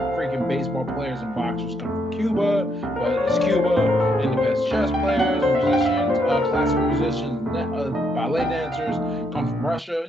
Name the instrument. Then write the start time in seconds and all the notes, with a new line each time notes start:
upright piano
Already playing: C2 A4 C5 E5 F5
0.40 F3 A3 E4
0.88 C2
1.36 F3 A3 E4
1.85 F2 A3
2.33 F3 A3 D4
2.83 C2
2.96 A#4
3.05 C5
3.17 C#5
3.27 F3 A3 D4 D5
3.40 C#5
3.52 C5
3.64 A#4
3.76 A1 A2 C5
3.88 A#4
4.00 A4
4.12 G#4
4.23 G3 A3 C4 G4
4.37 C5
4.71 D2
4.94 G5
5.08 F5
5.17 F#3 C4 D4 F#5
5.32 A4
5.42 C5
5.55 E5
5.63 G2
5.67 F5
5.73 G5
5.81 F5
5.85 E5
5.97 D5
6.08 G3 A#3 F4 C5
6.22 B4
6.31 A#4
6.42 A4
6.53 D2 D3 A#4
6.67 A4
6.76 G4
6.90 E4
7.00 G3 A#3 F4
7.46 F2 A3
7.91 F3 A3 D#4 D#5
8.38 C2 G5
8.72 F5
8.87 F3 A3 D#4
9.35 A#1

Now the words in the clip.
freaking baseball players and boxers come from Cuba, but it's Cuba and the best chess players, musicians, uh, classical musicians, uh, ballet dancers come from Russia.